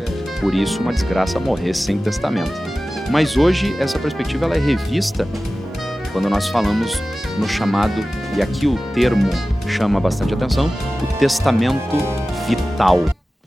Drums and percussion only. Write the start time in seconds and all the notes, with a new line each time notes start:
0.06 kick, hi-hat pedal, ride
0.26 ride
0.36 kick, ride
0.67 hi-hat pedal, high tom
0.85 high tom
0.97 kick, crash
1.27 kick, hi-hat pedal, ride
1.45 ride
1.56 kick, ride
1.86 kick, hi-hat pedal, ride
2.05 ride
2.16 kick, ride
2.46 kick, hi-hat pedal, ride
2.65 ride
2.75 kick, ride
2.86 snare
2.96 snare
3.06 kick, hi-hat pedal, ride
3.24 ride
3.35 kick, ride
3.65 kick, hi-hat pedal, ride
3.83 ride
3.95 kick, ride
4.25 kick, hi-hat pedal, ride
4.43 ride
4.54 kick, ride
4.85 kick, hi-hat pedal, ride
5.04 ride
5.14 kick, ride
5.34 snare
5.45 kick, hi-hat pedal, ride
5.74 kick, ride
6.04 kick, hi-hat pedal, ride
6.23 ride
6.34 kick, ride
6.53 ride
6.64 kick, hi-hat pedal, ride
6.83 ride
6.94 kick, ride
7.13 ride
7.24 kick, hi-hat pedal, ride
7.42 snare, ride
7.53 kick, ride
7.83 kick, hi-hat pedal, ride
8.02 ride
8.12 kick, ride
8.22 snare
8.32 snare
8.41 kick, hi-hat pedal, ride
8.61 ride
8.72 kick
9.01 kick, hi-hat pedal, ride
9.21 ride
9.31 kick, snare, ride
9.51 kick
9.62 kick, hi-hat pedal, ride
9.80 ride
9.92 mid tom
10.11 mid tom
10.22 hi-hat pedal, mid tom
10.41 mid tom
10.51 kick, crash
10.80 kick, hi-hat pedal, ride
10.99 ride
11.10 kick, ride
11.40 kick, hi-hat pedal, ride
11.59 ride
11.70 kick, ride
11.99 kick, hi-hat pedal, ride
12.17 ride
12.28 kick, ride
12.39 snare
12.49 snare
12.58 kick, hi-hat pedal, ride
12.77 ride
12.88 kick, ride
13.07 kick, crash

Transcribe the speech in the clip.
É. Por isso, uma desgraça morrer sem testamento. Mas hoje, essa perspectiva ela é revista quando nós falamos no chamado, e aqui o termo chama bastante atenção, o testamento vital.